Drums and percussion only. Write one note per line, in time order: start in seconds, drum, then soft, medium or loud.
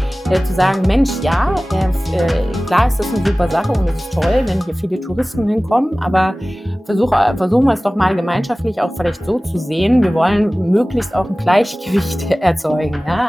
0.01 clap soft
0.12 open hi-hat medium
0.25 closed hi-hat medium
0.36 kick medium
0.36 clap loud
0.36 closed hi-hat medium
0.60 open hi-hat medium
0.74 closed hi-hat medium
0.74 high woodblock medium
0.84 kick loud
0.84 closed hi-hat medium
1.08 open hi-hat loud
1.22 closed hi-hat medium
1.32 kick loud
1.32 clap loud
1.32 closed hi-hat soft
1.57 open hi-hat medium
1.70 closed hi-hat medium
1.70 high woodblock medium
1.81 kick loud
1.81 closed hi-hat medium
2.05 open hi-hat loud
2.19 closed hi-hat medium
2.29 kick loud
2.29 clap loud
2.29 closed hi-hat medium
2.54 open hi-hat medium
2.67 closed hi-hat medium
2.67 high woodblock medium
2.78 kick loud
2.78 closed hi-hat medium
3.02 open hi-hat loud
3.16 closed hi-hat medium
3.26 kick loud
3.26 clap loud
3.26 closed hi-hat soft
3.51 open hi-hat medium
3.64 closed hi-hat medium
3.64 high woodblock medium
3.75 kick loud
3.75 closed hi-hat medium
3.88 clap soft
3.99 open hi-hat loud
4.13 closed hi-hat medium
4.23 kick loud
4.23 clap loud
4.23 closed hi-hat medium
4.47 open hi-hat medium
4.61 closed hi-hat medium
4.61 high woodblock medium
4.71 closed hi-hat medium
4.71 cabasa soft
4.85 cabasa soft
4.96 closed hi-hat medium
4.96 cabasa medium
5.09 closed hi-hat soft
5.09 cabasa soft
5.19 clap loud
5.19 closed hi-hat soft
5.19 cabasa soft
5.44 cabasa medium
5.57 closed hi-hat soft
5.57 cabasa soft
5.68 closed hi-hat medium
5.68 cabasa soft
5.82 cabasa soft
5.92 closed hi-hat soft
5.92 cabasa medium
6.06 closed hi-hat soft
6.06 cabasa soft
6.16 clap loud
6.16 closed hi-hat medium
6.16 cabasa soft
6.30 cabasa soft
6.41 closed hi-hat medium
6.41 cabasa medium
6.54 closed hi-hat soft
6.54 cabasa soft
6.65 closed hi-hat medium
6.65 cabasa soft
6.79 cabasa soft
6.89 closed hi-hat medium
6.89 cabasa medium
7.03 closed hi-hat soft
7.03 cabasa soft
7.13 clap loud
7.13 closed hi-hat soft
7.13 cabasa soft
7.38 closed hi-hat soft
7.38 cabasa medium
7.51 closed hi-hat soft
7.51 cabasa soft
7.62 closed hi-hat medium
7.62 cabasa soft
7.75 clap soft
7.75 cabasa soft
7.86 closed hi-hat soft
7.86 cabasa medium
7.99 closed hi-hat soft
7.99 cabasa soft
8.10 clap loud
8.10 closed hi-hat medium
8.10 cabasa soft
8.24 cabasa soft
8.34 closed hi-hat medium
8.34 cabasa medium
8.48 closed hi-hat soft
8.48 cabasa soft
8.58 closed hi-hat medium
8.58 cabasa soft
8.72 cabasa soft
8.83 closed hi-hat medium
8.83 cabasa medium
8.96 closed hi-hat soft
8.96 cabasa soft
9.07 clap loud
9.07 closed hi-hat soft
9.07 cabasa soft
9.31 cabasa medium
9.45 closed hi-hat soft
9.45 cabasa soft
9.55 closed hi-hat medium
9.55 cabasa soft
9.69 cabasa soft
9.79 closed hi-hat soft
9.79 cabasa medium
9.93 closed hi-hat soft
9.93 cabasa soft
10.03 clap loud
10.03 closed hi-hat medium
10.03 cabasa soft
10.17 cabasa soft
10.28 closed hi-hat medium
10.28 cabasa medium
10.42 closed hi-hat soft
10.42 cabasa soft
10.52 closed hi-hat medium
10.52 cabasa soft
10.66 cabasa soft
10.76 closed hi-hat medium
10.76 cabasa medium
10.90 closed hi-hat soft
10.90 cabasa soft
11.00 clap loud
11.00 closed hi-hat soft
11.00 cabasa soft
11.25 closed hi-hat soft
11.25 cabasa medium
11.38 closed hi-hat soft
11.38 cabasa soft
11.49 closed hi-hat medium
11.49 cabasa soft
11.62 clap soft
11.62 cabasa soft
11.73 closed hi-hat soft
11.73 cabasa medium
11.87 closed hi-hat soft
11.87 cabasa soft
11.97 clap loud
11.97 closed hi-hat medium
11.97 cabasa soft
12.11 cabasa soft
12.22 closed hi-hat medium
12.22 cabasa medium
12.35 closed hi-hat soft
12.35 cabasa soft
12.46 closed hi-hat medium
12.46 cabasa soft
12.60 cabasa soft
12.70 closed hi-hat medium
12.70 cabasa medium
12.84 closed hi-hat soft
12.84 cabasa soft
12.94 clap loud
12.94 closed hi-hat soft
12.94 cabasa soft
13.18 cabasa medium